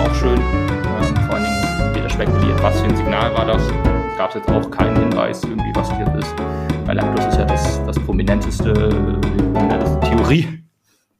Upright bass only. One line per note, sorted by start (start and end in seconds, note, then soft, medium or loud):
0.00 0.47 B1 medium
0.53 0.97 F#2 medium
1.00 1.74 C#2 medium
1.79 2.08 G#1 loud
2.10 2.25 G#1 medium
2.26 3.00 F#1 medium
3.05 3.50 C#2 medium
3.53 3.83 A1 loud
3.85 3.97 A1 loud
4.48 4.60 A1 loud
4.80 4.91 A1 medium
4.96 5.07 A1 loud
5.59 6.03 A1 loud
6.06 6.80 D#2 medium
6.86 7.30 G#1 medium
7.33 8.06 C#2 loud
8.12 8.56 G#1 medium
8.60 9.33 E1 medium
9.39 9.68 A1 medium
9.71 9.85 C#2 medium
9.86 10.34 D2 medium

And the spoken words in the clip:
auch schön. Ähm, vor allen Dingen wieder spekuliert, was für ein Signal war das gab es jetzt auch keinen Hinweis, irgendwie, was es jetzt ist. Weil Lactus ist ja das, das prominenteste, die prominenteste Theorie.